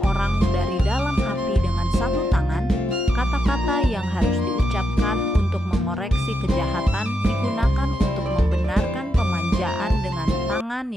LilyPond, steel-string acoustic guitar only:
\new Staff \with { instrumentName = "Steel-string acoustic guitar" } { \time 4/4 \key f \major \tempo 4 = 158 << { r4 <f a c' f'>8 <c' f'>8 r4 <f a c' f'>4 | r4 <f a c' f'>8 <c' f'>8 r4 <f a c' f'>8 <c' f'>8 | r4 <d bes d' f'>8 <d' f'>8 r4 <d bes d' f'>4 | r4 <d bes d' f'>8 <d' f'>8 r2 |
r4 <e g c' e'>4 r4 <e g c' e'>4 | r4 <e g c' e'>8 <c' e'>8 r4 <e g c' e'>8 <c' e'>8 | r4 <f a c' f'>4 r4 <f a c' f'>8 <c' f'>8 | } \\ { f,2 c2 | f,2 c2 | bes,2 f,2 | bes,2 r4 bes,4 |
c2 g,2 | c2 g,2 | f,2 c2 | } >> }